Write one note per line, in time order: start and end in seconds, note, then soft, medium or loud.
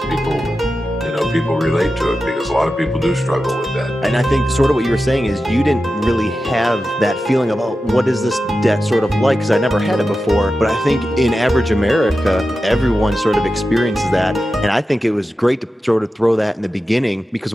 0.00 0.30 F1 medium
0.00 0.42 C3 medium
0.00 0.16 C4 soft
0.00 0.17 F4 soft
0.00 0.17 G#4 soft
0.00 0.10 G#4 medium
0.11 0.16 G#4 medium
0.17 0.23 G#4 medium
0.23 0.41 C4 soft
0.23 0.42 F4 soft
0.23 0.42 G#4 medium
0.23 0.30 G#4 soft
0.31 0.38 G#4 medium
0.39 0.59 C4 soft
0.39 0.44 G#4 soft
0.43 0.56 A1 medium
0.43 0.59 F4 soft
0.43 0.59 G#4 medium
0.43 0.53 G#4 medium
0.59 1.02 A#1 medium
0.59 0.99 A#4 medium
0.64 1.03 A#3 medium
0.82 1.01 F4 soft
0.82 1.01 A#4 soft
0.82 1.02 C#5 soft
1.01 1.35 F4 soft
1.01 1.36 A#4 soft
1.01 1.16 C5 medium
1.01 1.36 C#5 soft
1.17 1.60 C5 medium
1.17 1.21 C#5 medium
1.24 1.50 A#1 medium
1.24 1.63 F3 medium
1.45 1.64 F4 soft
1.45 1.63 A#4 soft
1.45 1.64 C#5 medium
1.61 1.97 F4 soft
1.61 1.80 C#5 medium
1.65 1.78 A#1 medium
1.65 1.97 A#4 soft
1.65 1.97 C#5 soft
1.80 2.23 A#1 medium
1.80 2.23 F3 medium
1.80 2.00 A#4 medium
2.00 2.22 F4 soft
2.00 2.20 C5 medium
2.04 2.22 A#4 soft
2.04 2.22 C#5 soft
2.21 2.57 F4 soft
2.21 2.40 A#4 medium
2.21 2.56 A#4 soft
2.21 2.57 C#5 soft
2.40 2.85 C#5 medium
2.45 2.71 A#1 medium
2.45 2.84 F3 medium
2.65 2.84 F4 soft
2.65 2.84 A#4 soft
2.65 2.85 C#5 soft
2.85 2.98 A#1 medium
2.85 3.01 F4 soft
2.85 3.01 A#4 soft
2.85 3.01 C#5 soft
3.02 3.45 C2 medium
3.02 3.45 C4 soft
3.02 3.41 A#4 medium
3.26 3.46 G4 soft
3.26 3.47 C5 soft
3.26 3.47 E5 soft
3.44 3.80 G4 soft
3.44 3.63 C5 medium
3.44 3.80 C5 soft
3.44 3.80 E5 soft
3.64 3.92 C2 medium
3.64 4.06 G3 soft
3.64 4.03 C5 medium
3.89 4.06 G4 soft
3.89 4.07 C5 soft
3.89 4.07 E5 soft
4.05 4.19 C2 medium
4.05 4.40 G4 soft
4.05 4.40 C5 soft
4.05 4.10 C#5 medium
4.09 4.40 E5 soft
4.24 4.66 C2 medium
4.24 4.62 C5 medium
4.29 4.67 G3 medium
4.49 4.67 G4 soft
4.49 4.67 C5 soft
4.49 4.68 E5 soft
4.63 4.83 C5 medium
4.69 5.00 G4 soft
4.69 5.00 C5 soft
4.69 5.01 E5 soft
4.84 5.13 C2 medium
4.84 5.26 G3 medium
4.84 5.41 G4 medium
5.08 5.26 G4 medium
5.08 5.26 C5 soft
5.08 5.26 E5 medium
5.27 5.39 E2 medium
5.27 5.42 G4 soft
5.27 5.43 C5 soft
5.27 5.43 E5 medium
5.45 5.86 F2 medium
5.45 5.85 F3 medium
5.45 5.83 G#4 medium
5.68 5.84 F4 soft
5.68 5.85 G#4 soft
5.68 5.85 C5 soft
5.84 6.18 F4 soft
5.84 6.18 G#4 soft
5.84 6.01 C5 medium
5.84 6.18 C5 soft
6.02 6.45 C3 medium
6.02 6.41 C5 medium
6.06 6.32 F2 medium
6.25 6.44 F4 soft
6.25 6.43 G#4 soft
6.25 6.44 C5 medium
6.45 6.59 F2 medium
6.45 6.78 F4 soft
6.45 6.78 G#4 soft
6.45 6.78 C5 soft
6.45 6.64 C#5 medium
6.64 7.05 C3 medium
6.64 6.83 C5 medium
6.84 7.05 F4 soft
6.84 7.06 G#4 soft
6.84 7.04 C5 medium
6.84 7.06 C5 soft
7.05 7.39 F4 soft
7.05 7.40 G#4 soft
7.05 7.24 A#4 medium
7.05 7.40 C5 soft
7.25 7.66 C3 medium
7.25 7.69 G#4 medium
7.46 7.66 F4 soft
7.46 7.66 G#4 soft
7.46 7.67 C5 soft
7.67 7.83 F4 soft
7.67 7.84 G#4 soft
7.67 7.84 C5 soft
7.87 8.28 G#2 medium
7.87 8.27 G#3 medium
7.87 8.27 A#4 medium
8.10 8.29 G#4 soft
8.10 8.29 A#4 soft
8.10 8.30 C5 soft
8.30 8.63 G#4 soft
8.30 8.63 A#4 soft
8.30 8.49 C5 medium
8.30 8.63 C5 soft
8.49 8.88 G#2 medium
8.49 8.89 D#3 medium
8.49 8.87 G#4 medium
8.70 8.89 G#4 soft
8.70 8.89 A#4 soft
8.70 8.90 C5 medium
8.90 8.97 G4 medium
8.90 9.23 G#4 soft
8.90 9.23 A#4 soft
8.90 9.23 C5 medium
9.09 9.49 G#2 medium
9.09 9.50 D#3 medium
9.09 9.49 G#4 medium
9.31 9.49 G#4 soft
9.31 9.50 A#4 soft
9.31 9.50 C5 soft
9.50 9.82 G#4 soft
9.50 9.83 A#4 soft
9.50 9.70 A#4 medium
9.50 9.83 C5 soft
9.70 10.09 G#2 medium
9.70 10.10 D#3 medium
9.70 9.78 D#5 medium
9.79 9.84 D#5 medium
9.85 9.91 D#5 medium
9.91 10.08 G#4 soft
9.91 10.09 A#4 soft
9.91 10.09 C5 medium
9.91 9.99 D#5 medium
10.00 10.06 D#5 medium
10.07 10.25 G#4 soft
10.07 10.26 A#4 soft
10.07 10.26 C5 medium
10.07 10.13 D#5 medium
10.14 10.21 D#5 medium
10.28 10.69 D#2 medium
10.28 10.68 D#3 medium
10.28 10.68 A#4 medium
10.51 10.70 D#4 soft
10.51 10.71 G4 soft
10.51 10.71 A#4 soft
10.69 11.03 D#4 soft
10.69 11.03 G4 soft
10.69 11.03 A#4 medium
10.69 10.87 C5 medium
10.89 11.28 D#2 medium
10.89 11.28 A#3 medium
10.89 11.27 A#4 medium
11.10 11.28 D#4 medium
11.10 11.29 G4 soft
11.10 11.29 A#4 medium
11.28 11.62 D#4 soft
11.28 11.62 G4 soft
11.28 11.34 G#4 medium
11.28 11.62 A#4 soft
11.49 11.88 D#2 medium
11.49 11.88 A#3 medium
11.49 11.89 A#4 medium
11.71 11.90 D#4 soft
11.71 11.91 G4 soft
11.71 11.91 A#4 soft
11.90 12.24 D#4 soft
11.90 12.24 G4 soft
11.90 12.24 A#4 medium
11.90 12.08 C#5 medium
12.09 12.49 D#2 medium
12.09 12.50 A#3 medium
12.09 12.16 D#5 medium
12.18 12.25 D#5 medium
12.26 12.32 D#5 medium
12.31 12.50 D#4 soft
12.31 12.50 G4 soft
12.31 12.51 A#4 soft
12.31 12.38 D#5 soft
12.39 12.48 D#5 medium
12.49 12.67 D#4 soft
12.49 12.67 G4 soft
12.49 12.68 A#4 soft
12.49 12.55 D#5 medium
12.56 12.63 D#5 medium
12.70 13.11 G#1 medium
12.70 13.11 G#3 medium
12.70 13.11 A#4 medium
12.93 13.12 D#4 soft
12.93 13.12 G#4 soft
12.93 13.12 C5 soft
13.12 13.46 D#4 soft
13.12 13.46 G#4 soft
13.12 13.31 C5 medium
13.12 13.46 C5 soft
13.33 13.72 G#1 medium
13.33 13.73 D#3 medium
13.33 13.71 G#4 medium
13.55 13.74 D#4 medium
13.55 13.75 G#4 soft
13.55 13.74 C5 soft
13.75 14.07 D#4 soft
13.75 13.93 G4 medium
13.75 14.07 G#4 soft
13.75 14.07 C5 medium
13.94 14.33 G#1 medium
13.94 14.34 D#3 medium
13.94 14.32 G#4 medium
14.16 14.34 D#4 soft
14.16 14.34 G#4 soft
14.16 14.34 C5 soft
14.35 14.67 D#4 soft
14.35 14.66 G#4 soft
14.35 14.53 A#4 medium
14.35 14.67 C5 medium
14.54 14.67 G#1 medium
14.54 14.67 D#3 medium
14.54 14.67 D#5 medium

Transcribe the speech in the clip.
People you know people relate to it because a lot of people do struggle with that. And i think sort of what you were saying is you didn't really have that feeling of oh what is this debt sort of like? Because i never had it before. But i think in average america everyone sort of experiences that. And i think it was great to sort of throw that in the beginning because